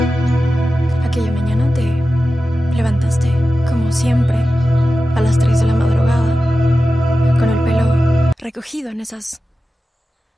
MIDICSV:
0, 0, Header, 1, 4, 480
1, 0, Start_track
1, 0, Tempo, 500000
1, 7992, End_track
2, 0, Start_track
2, 0, Title_t, "Synth texture"
2, 0, Program_c, 0, 99
2, 65, Note_on_c, 0, 76, 78
2, 77, Note_on_c, 0, 64, 79
2, 7992, Note_off_c, 0, 64, 0
2, 7992, Note_off_c, 0, 76, 0
2, 7992, End_track
3, 0, Start_track
3, 0, Title_t, "Ambient pad"
3, 0, Program_c, 1, 92
3, 0, Note_on_c, 1, 59, 70
3, 0, Note_on_c, 1, 64, 73
3, 0, Note_on_c, 1, 71, 77
3, 7992, Note_off_c, 1, 59, 0
3, 7992, Note_off_c, 1, 64, 0
3, 7992, Note_off_c, 1, 71, 0
3, 7992, End_track
4, 0, Start_track
4, 0, Title_t, "Synth drone"
4, 0, Program_c, 2, 95
4, 0, Note_on_c, 2, 40, 73
4, 97, Note_on_c, 2, 47, 73
4, 99, Note_off_c, 2, 40, 0
4, 111, Note_on_c, 2, 40, 75
4, 7992, Note_off_c, 2, 40, 0
4, 7992, Note_off_c, 2, 47, 0
4, 7992, End_track
0, 0, End_of_file